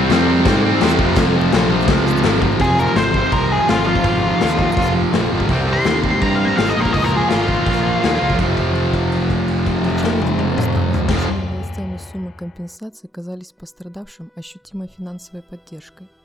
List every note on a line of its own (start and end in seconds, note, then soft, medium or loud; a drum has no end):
0.00 0.10 G3 medium
0.00 0.13 C4 medium
0.10 0.43 F2 medium
0.10 0.46 C3 medium
0.10 0.30 G3 medium
0.10 0.28 C4 medium
0.10 snare loud
0.10 crash medium
0.28 0.65 G3 medium
0.28 0.63 C4 medium
0.46 0.79 G#2 loud
0.46 kick loud
0.46 snare loud
0.46 crash medium
0.64 0.81 G3 medium
0.64 0.83 C4 medium
0.80 0.98 E2 medium
0.80 0.98 C3 loud
0.80 0.98 G3 loud
0.80 4.33 C4 loud
0.80 snare loud
0.80 crash medium
0.99 1.16 F1 loud
0.99 1.15 F2 medium
0.99 1.17 C3 medium
0.99 1.18 F3 medium
0.99 kick medium
1.16 1.50 F1 loud
1.16 1.52 F2 medium
1.16 1.36 C3 loud
1.16 1.32 F3 loud
1.16 kick loud
1.16 snare loud
1.16 crash medium
1.33 1.54 C3 medium
1.33 1.55 F3 medium
1.52 1.87 A#1 loud
1.52 1.89 F2 medium
1.52 1.72 C3 medium
1.52 1.69 F3 medium
1.52 snare loud
1.52 crash medium
1.70 2.08 C3 medium
1.70 2.05 F3 medium
1.88 2.22 C#2 medium
1.88 kick loud
1.88 snare loud
1.88 crash medium
2.06 2.24 C3 medium
2.06 2.25 F3 medium
2.23 2.58 G#1 medium
2.23 2.59 F2 medium
2.23 2.60 C3 loud
2.23 2.60 F3 loud
2.23 snare loud
2.23 crash medium
2.42 kick medium
2.59 2.87 F1 medium
2.59 2.96 F2 medium
2.59 2.80 C3 medium
2.59 2.79 G#4 medium
2.59 kick loud
2.59 open hi-hat medium
2.64 2.78 F3 medium
2.79 2.97 C3 medium
2.79 2.99 F3 medium
2.79 2.96 A#4 medium
2.96 3.23 G#1 medium
2.96 3.67 F2 medium
2.96 3.16 C3 medium
2.96 3.14 F3 medium
2.96 3.32 C5 medium
2.96 snare loud
2.96 open hi-hat medium
3.14 3.68 C3 medium
3.14 3.69 F3 medium
3.14 kick medium
3.32 3.59 C2 medium
3.32 3.52 A#4 medium
3.32 kick loud
3.32 open hi-hat medium
3.52 3.69 G#4 medium
3.68 3.95 G#1 medium
3.68 4.04 F2 medium
3.68 3.88 C3 medium
3.68 3.85 F3 loud
3.68 3.86 F4 medium
3.68 snare loud
3.68 open hi-hat medium
3.86 4.05 C3 medium
3.86 4.06 F3 medium
3.86 4.92 F4 loud
3.95 kick medium
4.04 4.31 G#1 medium
4.04 4.41 F2 medium
4.04 4.26 C3 medium
4.04 4.23 F3 loud
4.04 kick medium
4.04 open hi-hat medium
4.24 4.42 C3 medium
4.24 4.44 F3 medium
4.40 4.68 D#2 medium
4.40 4.78 F2 medium
4.40 4.61 C3 medium
4.40 snare loud
4.40 open hi-hat medium
4.45 4.58 F3 medium
4.59 5.13 C3 medium
4.59 5.15 F3 medium
4.59 kick medium
4.77 5.03 F1 medium
4.77 kick loud
4.77 open hi-hat medium
5.13 5.27 A#1 medium
5.13 5.48 F2 medium
5.13 5.34 C3 medium
5.13 5.31 F3 loud
5.13 snare loud
5.13 open hi-hat medium
5.32 5.45 G#1 medium
5.32 5.48 C3 medium
5.32 5.49 F3 medium
5.40 kick medium
5.49 5.75 C2 medium
5.49 5.85 C3 medium
5.49 5.70 G3 medium
5.49 5.67 C4 medium
5.49 kick medium
5.49 open hi-hat medium
5.68 5.87 G3 medium
5.68 5.88 C4 medium
5.73 5.97 C6 loud
5.84 6.12 D#2 medium
5.84 6.22 C3 medium
5.84 6.06 G3 medium
5.84 snare loud
5.84 open hi-hat medium
5.90 6.04 C4 medium
6.04 6.58 G3 medium
6.04 6.60 C4 medium
6.04 kick medium
6.11 6.22 C6 medium
6.22 6.48 G2 medium
6.22 6.34 A#5 loud
6.22 kick loud
6.22 open hi-hat medium
6.35 6.46 F5 medium
6.45 6.57 A#5 medium
6.57 6.72 G#1 medium
6.57 6.75 C3 medium
6.57 6.76 G3 medium
6.57 6.69 F5 loud
6.57 snare loud
6.57 open hi-hat medium
6.61 6.77 C4 medium
6.69 6.81 D#5 medium
6.77 6.90 A#1 medium
6.77 6.93 A#2 medium
6.77 6.96 F3 medium
6.77 6.96 A#3 medium
6.77 6.93 A#4 medium
6.85 kick medium
6.93 7.21 C#2 medium
6.93 7.31 A#2 medium
6.93 7.05 D#5 medium
6.93 kick medium
6.93 open hi-hat medium
6.97 7.15 F3 medium
6.97 7.12 A#3 medium
7.04 7.16 A#4 medium
7.13 7.32 F3 medium
7.13 7.33 A#3 medium
7.13 7.29 G#4 medium
7.29 7.58 G#1 medium
7.29 7.67 A#2 medium
7.29 7.41 F4 medium
7.29 snare loud
7.29 open hi-hat medium
7.33 7.51 F3 medium
7.33 7.48 A#3 medium
7.42 8.36 F4 loud
7.48 8.02 F3 medium
7.48 8.04 A#3 medium
7.48 kick medium
7.66 7.93 A#1 medium
7.66 kick loud
7.66 open hi-hat medium
8.02 8.17 D#2 medium
8.02 8.38 A#2 medium
8.02 8.23 F3 medium
8.02 8.19 A#3 loud
8.02 snare loud
8.02 open hi-hat medium
8.20 8.35 C#2 medium
8.20 8.40 F3 medium
8.20 8.38 A#3 medium
8.30 kick medium
8.38 11.01 F1 medium
8.38 11.09 F2 medium
8.38 11.11 C3 medium
8.38 kick loud
8.38 crash medium
8.42 11.13 F3 medium
8.57 kick medium
8.57 crash soft
8.75 crash soft
8.93 kick medium
8.93 crash soft
9.12 crash soft
9.30 kick medium
9.30 crash soft
9.48 crash soft
9.66 kick medium
9.66 crash soft
9.84 crash soft
10.04 snare medium
10.22 high tom medium
10.39 high tom medium
10.58 mid tom medium
10.76 mid tom medium
10.94 floor tom loud
11.09 11.24 F1 medium
11.09 11.26 F2 medium
11.09 11.27 C3 medium
11.09 kick loud
11.09 snare loud
11.09 crash loud
11.13 11.28 F3 loud